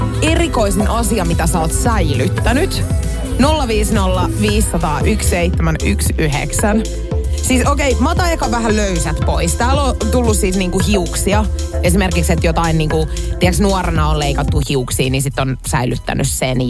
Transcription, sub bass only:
Already playing: A2
0.41 E1
0.80 A1
1.20 A1
1.59 A1
1.99 A2
2.52 E1
2.90 A1
3.30 A1
3.69 A1
4.09 A2
4.62 E1
5.01 D2
5.41 D2
5.80 D2
6.20 D1
6.73 A1
7.11 D2
7.52 D2
7.90 D2
8.31 D1
8.83 A1
9.22 D2
9.62 D2
10.01 D2
10.41 D1
10.94 A1
11.32 D2
11.73 D2
12.11 D2
12.52 D1
13.04 A1
13.43 A1
13.83 A1
14.22 A1

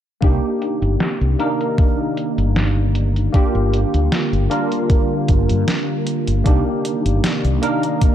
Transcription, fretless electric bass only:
0.23 C2
0.82 G1
1.21 C2
2.38 G1
3.55 G1
3.94 D2
4.33 G1
5.29 G1
5.50 G2
6.28 G1
6.46 C2
7.06 G1
7.45 C2

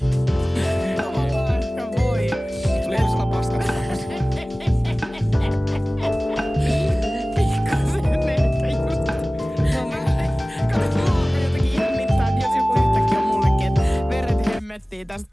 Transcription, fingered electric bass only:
Already playing: C3
0.30 F1
0.98 muted fingered electric bass stroke
1.17 C2
1.98 A1
2.99 A#1
4.01 muted fingered electric bass stroke
4.20 C2
4.54 muted fingered electric bass stroke
4.68 A#1
5.21 A1
5.35 G1
6.37 muted fingered electric bass stroke
6.56 D2
7.38 A1
7.73 C#2
8.39 C2
9.41 muted fingered electric bass stroke
9.60 D2
9.94 muted fingered electric bass stroke
10.08 C2
10.61 A#1
10.76 G1
11.09 F1
11.61 muted fingered electric bass stroke
11.96 muted fingered electric bass stroke
12.10 G1
12.77 A1
13.45 C2
13.78 D2
14.30 muted fingered electric bass stroke

